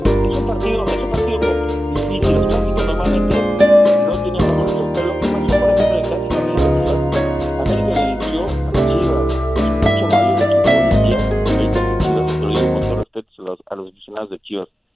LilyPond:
<<
  \new Staff \with { instrumentName = "Flute section" } { \time 4/4 \key g \minor \tempo 4 = 110 << { bes''1 | ees'''2 d'''2 | bes''1~ | bes''1 |
d'''1 | c'''1 | } \\ { <g' f''>1 | g''2 <c'' aes''>2 | <d' g''>1 | <b' eis''>1 |
<a' e''>1 | <bes' ges''>1 | } >> }
  \new Staff \with { instrumentName = "Nylon-string guitar" } { \time 4/4 \key g \minor r4 g'4 a'8 bes'8 r4 | r4 bes'4 c''8 d''8 r4 | r4 c''4 d''8 ees''8 r4 | r4 cis''4 dis''8 eis''8 r4 |
r2 e''8 f''8 d''8 e''8 | \tuplet 3/2 { ees''8 c''8 aes'8 } ees'8 f'8 ges'2 | }
  \new Staff \with { instrumentName = "Tine electric piano" } { \time 4/4 \key g \minor <f' bes' d''>2.~ <f' bes' d''>8 <f' a' bes' d''>8 | <g' c'' ees''>2 <f' aes' c'' d''>2 | <f' g' bes' d''>2. <f' g' bes' d''>4 | <eis' gis' b' dis''>1 |
<g' a' d'' e''>1 | <ges' bes' c'' ees''>2. <ges' bes' c'' ees''>4 | }
  \new Staff \with { instrumentName = "Nylon-string guitar" } { \time 4/4 \key g \minor << { <d' f' bes'>4 r8 <d' f' bes'>4 <d' f' bes'>4. | <aes ees' g'>4. <aes c' d'>4 <aes c' d'>4. | <g bes d'>4 r8 <g bes d'>2 <f b ees'>8~ | <f b ees'>4 <eis b dis'>4. r8 <eis b dis'>4 |
<e a d'>4 r8 <e a d'>2 <fis bes c'>8~ | <fis bes c'>4 <ges bes c'>4. r8 <ges bes c'>4 | } \\ { g2 d2 | f2 bes,2 | ees2 bes,2 | cis2 gis,2 |
c2 g,2 | aes,2 ees2 | } >> }
  \new Staff \with { instrumentName = "Upright bass" } { \clef bass \time 4/4 \key g \minor g,,8 g,,4. d,4. g,,8 | f,,8 f,,4. bes,,4. bes,,8 | ees,8 ees,4. bes,,4. ees,8 | cis,8 cis,4. gis,,4. cis,8 |
c,8 c,4. g,4. c,8 | aes,,8 aes,,4. ees,4. aes,,8 | }
  \new DrumStaff \with { instrumentName = "Drums" } \drummode { \time 4/4 <bd ss sn>8 sn8 sn8 <bd ss sn>8 <bd sn>8 sn8 sn8 <bd ss sn>8 | <bd sn>8 sn8 <ss sn>8 <bd sn>8 <bd sn>8 sn8 <ss sn>8 <bd sn>8 | <bd ss sn>8 sn8 sn8 <bd ss sn>8 <bd sn>8 sn8 sn8 <bd ss sn>8 | <bd sn>8 sn8 <ss sn>8 <bd sn>8 <bd sn>8 sn8 <ss sn>8 <bd sn>8 |
<bd ss sn>8 sn8 sn8 <bd ss sn>8 <bd sn>8 sn8 sn8 <bd ss sn>8 | <bd sn>8 sn8 <ss sn>8 <bd sn>8 <bd sn>8 sn8 <ss sn>8 <bd sn>8 | }
>>